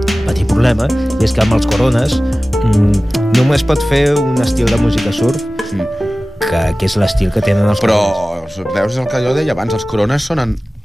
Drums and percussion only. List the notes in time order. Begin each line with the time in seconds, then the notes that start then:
0.08 snare, closed hi-hat
0.28 closed hi-hat
0.49 closed hi-hat
0.69 closed hi-hat
0.80 closed hi-hat
0.90 closed hi-hat
1.10 closed hi-hat
1.20 closed hi-hat
1.31 closed hi-hat
1.41 snare
1.51 closed hi-hat
1.71 snare, closed hi-hat
1.92 closed hi-hat
1.99 closed hi-hat
2.05 closed hi-hat
2.12 closed hi-hat
2.33 closed hi-hat
2.43 closed hi-hat
2.53 closed hi-hat
2.73 closed hi-hat
2.94 closed hi-hat
3.14 closed hi-hat
3.35 snare, closed hi-hat
3.55 closed hi-hat
3.76 closed hi-hat
3.96 closed hi-hat
4.06 closed hi-hat
4.16 closed hi-hat
4.37 closed hi-hat
4.44 closed hi-hat
4.50 closed hi-hat
4.57 closed hi-hat
4.67 snare
4.77 closed hi-hat
4.98 snare, closed hi-hat
5.18 closed hi-hat
5.23 closed hi-hat
5.29 closed hi-hat
5.34 closed hi-hat
5.39 closed hi-hat
5.59 cross-stick, closed hi-hat
5.69 closed hi-hat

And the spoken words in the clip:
petit problema, i és que amb els Corones mm, només pot fer un estil de música surf Mm. Que, que és l'estil que tenen els Corones. Però, veus és el que jo deia abans, els corones sonen,